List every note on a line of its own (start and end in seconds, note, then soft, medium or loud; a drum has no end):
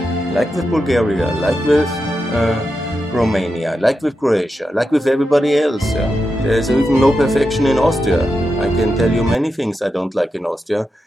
0.00 3.46 F2 medium
0.00 1.18 A3 medium
0.00 1.19 C4 soft
0.00 1.20 C4 soft
0.00 3.50 F4 medium
0.00 1.15 A4 soft
0.00 1.19 A4 medium
0.00 0.61 F5 medium
0.04 0.21 F2 medium
0.04 0.22 F3 medium
0.32 0.50 F3 medium
0.32 0.50 C4 medium
0.62 0.79 F2 soft
0.62 0.79 F4 medium
0.90 1.08 F2 medium
1.19 1.36 F2 medium
1.19 1.37 D3 medium
1.19 3.46 A3 medium
1.19 3.50 D4 medium
1.19 3.51 D4 medium
1.19 3.46 A4 medium
1.19 3.47 A4 medium
1.19 1.73 A5 medium
1.19 taiko soft
1.48 1.65 F2 medium
1.48 1.66 D4 soft
1.77 1.95 F2 soft
1.77 1.95 F3 medium
1.77 2.35 G5 medium
2.06 2.24 F3 medium
2.06 2.23 A3 soft
2.35 2.52 F2 medium
2.35 2.52 D3 medium
2.35 3.21 F5 medium
2.64 2.81 F3 medium
2.64 2.82 A3 soft
2.92 3.09 F2 soft
2.92 3.10 D4 soft
3.20 3.38 F2 soft
3.20 3.49 E5 soft
3.51 swell soft
5.80 5.89 A1 soft
5.80 8.13 A1 medium
5.80 5.89 A2 medium
5.80 5.99 A2 medium
5.80 9.35 C3 soft
5.80 9.35 C3 medium
5.80 5.99 A3 medium
5.80 9.35 A3 soft
5.80 9.35 A3 medium
5.80 6.63 E4 medium
5.80 8.09 E4 medium
5.80 9.35 A4 medium
5.80 6.64 E5 medium
5.80 6.07 C6 medium
5.80 taiko medium
5.80 impact medium
6.09 6.18 A1 soft
6.09 6.27 A2 medium
6.09 6.19 A2 soft
6.09 6.28 A4 soft
6.09 6.17 E5 soft
6.37 6.46 A1 soft
6.37 6.47 A2 soft
6.37 6.57 A2 soft
6.37 6.57 C4 medium
6.37 6.45 A5 soft
6.67 6.75 A1 soft
6.67 6.76 A2 soft
6.67 6.86 A3 medium
6.67 6.85 E4 medium
6.67 6.96 B4 medium
6.67 6.75 E5 soft
6.67 6.96 B5 medium
6.94 7.05 A1 medium
6.94 7.05 A2 medium
6.94 7.14 A2 medium
6.94 7.14 A3 medium
6.94 7.51 A3 medium
6.94 7.82 A4 medium
6.94 7.81 A5 soft
6.94 7.23 C6 medium
6.94 taiko medium
7.24 7.34 A1 soft
7.24 7.33 A2 soft
7.24 7.44 A3 medium
7.24 7.43 E4 soft
7.24 7.32 E5 soft
7.53 7.63 A1 soft
7.53 7.62 A2 soft
7.53 7.72 A2 soft
7.53 7.83 C4 medium
7.53 7.72 A4 medium
7.53 7.61 A5 soft
7.82 8.01 A2 medium
7.82 8.12 B3 medium
7.82 8.12 G4 medium
7.82 8.11 G5 medium
8.11 9.35 F1 medium
8.11 8.20 F1 medium
8.11 8.20 F2 medium
8.11 8.30 F2 medium
8.11 8.30 F3 medium
8.11 8.41 A3 medium
8.11 8.99 F4 medium
8.11 9.35 F4 medium
8.11 8.98 F5 medium
8.11 8.39 A5 medium
8.11 taiko medium
8.41 8.49 F1 soft
8.41 8.58 F2 medium
8.41 8.49 F2 soft
8.41 8.70 G3 medium
8.41 8.58 F4 medium
8.41 8.49 C5 soft
8.69 8.77 F1 soft
8.69 8.87 F2 medium
8.69 8.78 F2 soft
8.69 8.87 A3 medium
8.69 9.28 A3 medium
8.69 8.78 F5 soft
8.98 9.07 F1 soft
8.98 9.07 F2 soft
8.98 9.16 F3 medium
8.98 9.16 C4 medium
8.98 9.27 E4 medium
8.98 9.06 C5 soft
8.98 9.27 E5 medium
9.27 9.35 F1 medium
9.27 9.35 F2 medium
9.27 9.35 F3 medium
9.27 9.35 B3 medium
9.27 9.35 D4 medium
9.27 9.35 D5 medium
9.27 9.35 A5 medium
9.27 taiko medium